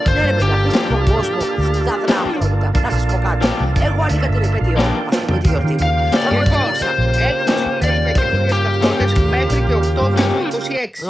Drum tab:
HH |x-x-x-x-x-x-x-x-|x-x-x-x-x-x-----|x-x-x-x-x-x-x-x-|x-x-x-x-x-x-x-x-|
SD |----o-------o---|----o-------o-o-|----o-------o---|----o-------o---|
FT |----------------|---------------o|----------------|----------------|
BD |o-----o---------|o-----o---------|o-----o---------|o-----o---------|